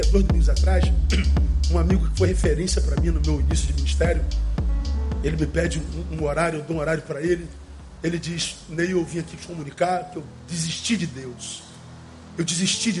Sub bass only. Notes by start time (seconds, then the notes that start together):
0.03 G#1
0.30 G#1
0.56 C#2
1.24 C#2
2.17 F#2
2.31 G#1
2.71 B1
2.97 C#2
3.38 C#2
4.31 G#1
4.58 G#1
4.85 C#2
5.53 C#2
6.19 B1
7.26 C#2
7.67 C#2
8.60 G#1
8.87 G#1
9.13 C#2
9.81 C#2
10.74 F#2
10.88 G#1
11.28 B1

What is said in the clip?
há dois domingos atrás? Um amigo que foi referência para mim no meu início de ministério. Ele me pede um, um horário, eu dou um horário para ele. Ele diz: Ney, eu vim aqui te comunicar que eu desisti de Deus. Eu desisti de